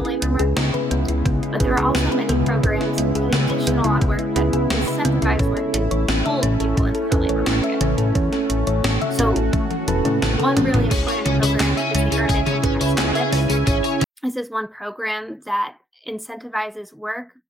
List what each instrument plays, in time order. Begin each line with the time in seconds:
Already playing: analog synth pad C#3 G#3 B3 E4, tine electric piano C#4 E4 G#4 B4
0.05 synth arpeggio sound E4, closed hi-hat
0.22 analog synth bass C#2, synth arpeggio sound B3, closed hi-hat
0.39 analog synth bass C#2, synth arpeggio sound G#4, closed hi-hat
0.56 analog synth bass C#2, synth arpeggio sound B3, snare, closed hi-hat
0.74 synth arpeggio sound B4, closed hi-hat, mid tom
0.91 analog synth bass C#2, synth arpeggio sound B3, closed hi-hat
1.08 analog synth bass C#2, synth arpeggio sound E4, closed hi-hat
1.26 analog synth bass C#2, synth arpeggio sound B3, kick, closed hi-hat
1.43 synth arpeggio sound E4, closed hi-hat
1.60 analog synth bass G#1, synth arpeggio sound B3, tine electric piano C#4 E4 G#4 B4, kick, closed hi-hat
1.77 analog synth bass C#2, synth arpeggio sound G#4, closed hi-hat
1.94 analog synth bass C#2, synth arpeggio sound B3, snare, closed hi-hat
2.12 synth arpeggio sound B4, closed hi-hat
2.29 analog synth bass C#2, synth arpeggio sound B3, closed hi-hat, mid tom
2.46 analog synth bass C#2, synth arpeggio sound E4, closed hi-hat
2.63 analog synth bass G#1, synth arpeggio sound B3, tine electric piano C#4 E4 G#4 B4, kick, closed hi-hat
2.81 synth arpeggio sound E4, snare, closed hi-hat
2.98 analog synth bass C#2, synth arpeggio sound B3, closed hi-hat
3.15 analog synth bass C#2, synth arpeggio sound G#4, closed hi-hat
3.32 analog synth bass C#2, synth arpeggio sound B3, snare, closed hi-hat
3.50 synth arpeggio sound B4, closed hi-hat, mid tom
3.67 analog synth bass C#2, synth arpeggio sound B3, closed hi-hat
3.84 analog synth bass C#2, synth arpeggio sound E4, closed hi-hat
4.01 analog synth bass C#2, synth arpeggio sound B3, kick, closed hi-hat
4.19 synth arpeggio sound E4, closed hi-hat
4.36 analog synth bass C#2, synth arpeggio sound B3, tine electric piano C#4 E4 G#4 B4, closed hi-hat
4.53 analog synth bass C#2, synth arpeggio sound G#4, closed hi-hat
4.70 analog synth bass C#2, synth arpeggio sound B3, snare, closed hi-hat, mid tom
4.88 synth arpeggio sound B4, closed hi-hat
5.05 analog synth bass C#2, synth arpeggio sound B3, closed hi-hat
5.22 analog synth bass C#2, synth arpeggio sound E4, closed hi-hat, mid tom
5.39 analog synth bass A1, analog synth pad A3 C#4, synth arpeggio sound C#4, tine electric piano C#4 E4 A4 C#5, kick, closed hi-hat
5.57 synth arpeggio sound A4, closed hi-hat
5.74 analog synth bass A1, synth arpeggio sound C#4, closed hi-hat
5.91 analog synth bass A1, synth arpeggio sound C#5, closed hi-hat
6.08 analog synth bass A1, synth arpeggio sound C#4, snare, closed hi-hat
6.25 synth arpeggio sound E5, closed hi-hat, mid tom
6.43 analog synth bass A1, synth arpeggio sound C#4, closed hi-hat
6.60 analog synth bass A1, synth arpeggio sound A4, closed hi-hat
6.77 analog synth bass A1, synth arpeggio sound C#4, kick, closed hi-hat
6.95 synth arpeggio sound A4, closed hi-hat
7.12 analog synth bass E2, tine electric piano C#4 E4 A4 B4, synth arpeggio sound C#4, kick, closed hi-hat
7.29 analog synth bass A1, synth arpeggio sound C#5, closed hi-hat
7.46 analog synth bass A1, synth arpeggio sound C#4, snare, closed hi-hat
7.64 synth arpeggio sound E5, closed hi-hat
7.81 analog synth bass A1, synth arpeggio sound C#4, closed hi-hat, mid tom
7.98 analog synth bass A1, synth arpeggio sound A4, closed hi-hat
8.15 analog synth bass E2, tine electric piano C#4 E4 A4 C#5, synth arpeggio sound C#4, analog synth pad F#4, kick, closed hi-hat
8.33 synth arpeggio sound A4, snare, closed hi-hat
8.50 analog synth bass A1, synth arpeggio sound C#4, closed hi-hat
8.67 analog synth bass A1, synth arpeggio sound C#5, closed hi-hat
8.84 analog synth bass A1, synth arpeggio sound C#4, snare, closed hi-hat
9.01 synth arpeggio sound E5, closed hi-hat, mid tom
9.19 analog synth bass A1, synth arpeggio sound C#4, closed hi-hat
9.36 analog synth bass A1, synth arpeggio sound A4, closed hi-hat
9.53 analog synth bass A2, synth arpeggio sound C#4, kick, closed hi-hat, high tom
9.71 synth arpeggio sound A4, closed hi-hat, high tom
9.87 analog synth bass E1, tine electric piano C#4 E4 A4 B4, synth arpeggio sound A5, closed hi-hat, high tom
10.05 analog synth bass A2, synth arpeggio sound C#4, closed hi-hat, mid tom
10.22 analog synth bass A1, synth arpeggio sound A5, snare, closed hi-hat, mid tom
10.39 synth arpeggio sound A4, closed hi-hat, mid tom
10.57 analog synth bass A1, synth arpeggio sound C#4, closed hi-hat, mid tom
10.74 analog synth bass A1, synth arpeggio sound E4, closed hi-hat, mid tom
10.91 analog synth bass C#2, analog synth pad C#3 C#4 E4 G#5, synth arpeggio sound C#4, overdriven electric guitar C#4, tine electric piano C#4 E4 G#4 C#5, kick, closed hi-hat, crash, tambourine
11.08 synth arpeggio sound G#4, overdriven electric guitar C#5, closed hi-hat, tambourine
11.25 analog synth bass C#2, synth arpeggio sound C#4, overdriven electric guitar C#4, closed hi-hat, mid tom
11.43 analog synth bass C#2, overdriven electric guitar E4, synth arpeggio sound C#5, closed hi-hat, tambourine
11.60 analog synth bass C#2, synth arpeggio sound C#4, overdriven electric guitar C#4, snare, clap, closed hi-hat, tambourine
11.77 overdriven electric guitar C#4, synth arpeggio sound E5, closed hi-hat, tambourine
11.94 analog synth bass C#2, synth arpeggio sound C#4, overdriven electric guitar C#4, closed hi-hat
12.12 analog synth bass C#2, overdriven electric guitar C#4, synth arpeggio sound G#4, closed hi-hat, tambourine
12.29 analog synth bass C#2, synth arpeggio sound C#4, overdriven electric guitar G#4, kick, closed hi-hat, tambourine
12.46 overdriven electric guitar C#4, synth arpeggio sound G#4, closed hi-hat, mid tom, tambourine
12.63 analog synth bass G#1, overdriven electric guitar C#4, tine electric piano C#4 E4 G#4 B4, synth arpeggio sound C#4, kick, closed hi-hat
12.80 analog synth bass C#2, overdriven electric guitar E4, synth arpeggio sound C#5, closed hi-hat, tambourine
12.98 analog synth bass C#2, synth arpeggio sound C#4, overdriven electric guitar C#4, snare, clap, closed hi-hat, tambourine
13.15 overdriven electric guitar G#4, synth arpeggio sound E5, closed hi-hat, tambourine
13.32 analog synth bass C#2, overdriven electric guitar C#4, synth arpeggio sound C#4, open hi-hat
13.49 analog synth bass C#2, overdriven electric guitar C#4, synth arpeggio sound G#4, closed hi-hat, tambourine
13.67 analog synth bass G#1, overdriven electric guitar C#4, tine electric piano C#4 E4 G#4 C#5, synth arpeggio sound C#4, kick, closed hi-hat, tambourine
13.84 synth arpeggio sound G#4, overdriven electric guitar C#5, closed hi-hat, tambourine